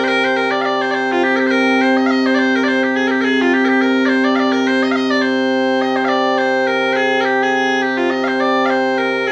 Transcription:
0.00 9.31 C3 medium
0.00 9.31 C4 medium
0.00 0.08 C5 loud
0.08 0.24 A#4 loud
0.24 0.37 C5 loud
0.37 0.51 A#4 loud
0.51 0.61 D5 medium
0.61 0.82 D5 medium
0.61 0.65 F5 medium
0.82 0.91 C5 medium
0.91 1.12 C5 medium
0.91 0.94 D5 medium
1.12 1.23 F4 medium
1.23 1.36 G4 loud
1.36 1.47 G4 medium
1.36 1.39 A#4 medium
1.47 1.51 C5 loud
1.51 1.81 A#4 loud
1.81 1.97 C5 medium
1.97 2.06 D#5 medium
2.06 2.10 F5 loud
2.10 2.26 D#5 loud
2.26 2.35 C5 loud
2.35 2.56 C5 loud
2.35 2.39 D5 loud
2.56 2.64 A#4 medium
2.64 2.68 D5 loud
2.68 2.84 C5 loud
2.84 2.96 G4 medium
2.96 3.07 G#4 medium
3.07 3.21 G4 medium
3.07 3.11 A#4 medium
3.21 3.41 G#4 medium
3.21 3.24 A#4 medium
3.41 3.53 F4 medium
3.53 3.65 G4 loud
3.65 3.81 G4 medium
3.65 3.68 A#4 medium
3.81 4.06 A#4 loud
4.06 4.24 C5 loud
4.06 4.09 D5 loud
4.24 4.35 D5 medium
4.35 4.52 D5 loud
4.35 4.39 F5 loud
4.52 4.67 A#4 medium
4.67 4.83 C5 loud
4.83 4.91 D#5 loud
4.91 4.96 F5 loud
4.96 5.10 D#5 loud
5.10 5.22 D5 medium
5.22 5.82 C5 medium
5.82 5.96 D#5 medium
5.96 6.05 C5 medium
6.05 6.38 D5 loud
6.05 6.08 F5 loud
6.38 6.67 C5 medium
6.67 6.93 A#4 medium
6.93 7.21 G#4 medium
6.93 6.96 C5 medium
7.21 7.25 A#4 medium
7.25 7.43 G4 medium
7.43 7.53 G#4 medium
7.53 7.82 G#4 medium
7.82 7.97 G4 medium
7.97 8.10 F4 medium
8.10 8.24 D#5 medium
8.24 8.40 C5 medium
8.24 8.28 F5 medium
8.40 8.66 D5 loud
8.66 8.70 F5 medium
8.70 8.98 C5 medium
8.98 9.27 A#4 medium
9.27 9.31 G#4 medium

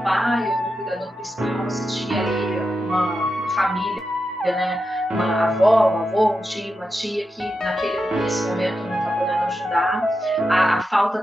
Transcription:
0.00 1.33 B2 medium
0.00 1.34 A3 medium
0.00 1.35 C#4 medium
0.00 1.36 E4 medium
0.00 1.38 B4 medium
0.00 1.39 A5 loud
1.38 2.13 B2 medium
1.38 2.14 A3 medium
1.38 2.14 C#4 soft
1.38 2.15 E4 medium
1.42 2.16 G#4 medium
2.10 5.08 G#2 medium
2.10 5.09 G#3 medium
2.15 5.10 D#4 medium
2.15 5.12 F#4 medium
2.20 2.24 A4 medium
2.26 5.16 B4 medium
2.89 3.66 C#6 loud
3.64 4.41 B5 loud
4.40 5.16 F#5 medium
5.10 8.08 A2 medium
5.10 5.20 G#3 soft
5.15 8.10 E4 medium
5.15 7.36 G#4 medium
5.15 6.27 E5 medium
5.19 8.12 A3 medium
5.19 7.38 C#5 medium
7.40 7.59 F#5 medium
7.61 7.76 D#5 medium
7.78 7.96 C#5 medium
7.98 8.33 A4 medium
8.11 10.33 A2 medium
8.11 10.35 A3 medium
8.16 10.36 C#4 medium
8.16 10.37 G#4 medium
8.20 10.38 B4 medium
8.90 9.66 G#5 loud
9.65 10.03 F#5 loud
10.02 10.22 E5 loud
10.22 10.41 D#5 medium
10.37 10.81 A2 soft
10.37 10.81 A3 soft
10.37 10.81 C#4 soft
10.37 10.81 G#4 soft
10.37 10.78 E5 medium
10.42 10.81 B4 medium
10.77 10.81 F#5 loud

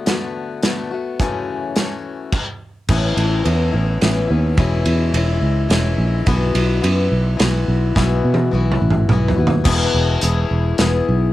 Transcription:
0.06 0.61 D3 medium
0.06 0.63 A3 medium
0.06 0.64 B3 medium
0.06 0.65 F#4 medium
0.06 snare medium
0.06 closed hi-hat medium
0.62 0.91 D3 medium
0.62 0.92 A3 medium
0.62 0.91 B3 medium
0.62 0.90 F#4 medium
0.62 snare medium
0.62 closed hi-hat medium
0.91 1.20 A3 soft
0.91 1.20 B3 soft
0.91 1.20 F#4 soft
1.19 1.76 F#2 medium
1.19 1.77 C#3 medium
1.19 1.74 E3 medium
1.19 1.75 A3 medium
1.19 1.76 C#4 medium
1.19 1.77 F#4 medium
1.19 kick medium
1.19 closed hi-hat soft
1.76 2.33 E3 medium
1.76 2.33 A3 medium
1.76 2.33 C#4 medium
1.76 2.34 F#4 medium
1.76 snare medium
1.76 closed hi-hat medium
2.32 kick medium
2.32 crash medium
2.88 3.13 A1 medium
2.88 3.46 A2 medium
2.88 3.44 E3 medium
2.88 3.45 B3 medium
2.88 3.46 C#4 medium
2.88 3.47 E4 medium
2.88 kick loud
2.88 crash medium
3.17 3.41 A1 medium
3.17 ride medium
3.44 3.70 E2 medium
3.44 3.73 E3 medium
3.44 3.74 B3 medium
3.44 3.73 C#4 medium
3.44 3.71 E4 medium
3.44 ride medium
3.72 3.98 A1 medium
3.72 4.02 B3 soft
3.72 4.02 C#4 soft
3.72 4.01 E4 soft
4.01 4.26 A1 medium
4.01 4.30 E3 medium
4.01 4.30 B3 medium
4.01 4.29 C#4 medium
4.01 4.27 E4 medium
4.01 snare medium
4.01 ride medium
4.28 4.59 D#2 medium
4.28 4.58 B3 soft
4.28 4.58 C#4 soft
4.28 4.58 E4 soft
4.57 4.82 E1 medium
4.57 5.14 E2 medium
4.57 5.15 B2 medium
4.57 5.13 E3 medium
4.57 5.13 G#3 medium
4.57 5.14 C#4 medium
4.57 5.16 E4 medium
4.57 kick loud
4.57 ride medium
4.85 5.10 E2 medium
4.85 ride medium
5.14 5.38 E1 medium
5.14 5.68 E3 medium
5.14 5.68 G#3 medium
5.14 5.70 C#4 medium
5.14 5.72 E4 medium
5.14 ride medium
5.41 5.66 C#2 medium
5.69 5.95 E1 medium
5.69 6.26 E3 medium
5.69 6.27 G#3 medium
5.69 6.28 C#4 medium
5.69 6.28 E4 medium
5.69 snare medium
5.69 ride medium
5.98 6.23 A#1 medium
6.26 6.51 B1 medium
6.26 6.83 B2 medium
6.26 6.81 E3 medium
6.26 6.82 B3 medium
6.26 6.83 E4 medium
6.26 6.83 F#4 medium
6.26 kick loud
6.26 ride medium
6.55 6.79 B1 medium
6.55 ride medium
6.81 7.08 F#2 medium
6.81 7.36 E3 medium
6.81 7.38 B3 medium
6.81 7.39 E4 medium
6.81 7.39 F#4 medium
6.81 ride medium
7.12 7.36 B1 medium
7.37 7.64 B1 medium
7.37 7.95 E3 medium
7.37 7.96 B3 medium
7.37 7.96 E4 medium
7.37 7.96 F#4 medium
7.37 snare medium
7.37 ride medium
7.68 7.93 B1 medium
7.95 8.21 B1 loud
7.95 8.53 B2 medium
7.95 8.50 E3 medium
7.95 8.52 B3 medium
7.95 8.53 E4 medium
7.95 8.53 F#4 medium
7.95 kick loud
7.95 snare medium
8.24 8.49 B2 medium
8.34 high tom medium
8.51 8.77 B1 medium
8.51 9.08 E3 medium
8.51 9.09 B3 medium
8.51 9.10 E4 medium
8.51 9.10 F#4 medium
8.72 mid tom medium
8.82 9.06 A1 medium
8.90 mid tom medium
9.09 9.33 B1 medium
9.09 9.38 E3 medium
9.09 9.38 B3 medium
9.09 9.36 E4 medium
9.09 9.35 F#4 medium
9.09 mid tom medium
9.28 floor tom medium
9.36 9.62 D#2 medium
9.36 9.64 B3 soft
9.36 9.64 E4 soft
9.36 9.65 F#4 soft
9.47 floor tom medium
9.64 9.87 E1 medium
9.64 10.22 E2 medium
9.64 10.22 B2 medium
9.64 10.20 E3 medium
9.64 10.21 B3 medium
9.64 10.22 E4 medium
9.64 10.23 G#4 medium
9.64 kick loud
9.64 crash loud
9.94 10.16 E1 medium
10.21 10.44 E1 medium
10.21 10.77 E3 medium
10.21 10.79 B3 medium
10.21 10.79 E4 medium
10.21 10.80 G#4 medium
10.21 closed hi-hat medium
10.51 10.72 E1 medium
10.78 11.00 E1 medium
10.78 11.33 E3 medium
10.78 11.33 B3 medium
10.78 11.33 E4 medium
10.78 11.33 G#4 medium
10.78 snare medium
10.78 closed hi-hat medium
11.09 11.30 B1 medium

